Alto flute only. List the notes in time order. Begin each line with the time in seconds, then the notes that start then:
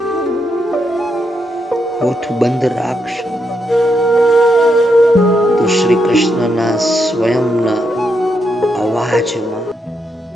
Already playing: G4
0.26 F4
3.68 A#4
5.17 G#4
5.67 F#4
6.14 F4
6.63 D#4
7.13 F4
7.63 F#4
9.65 G#4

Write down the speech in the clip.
હોઠ બંધ રાખશો. તો શ્રી કૃષ્ણના સ્વયંના અવાજમાં,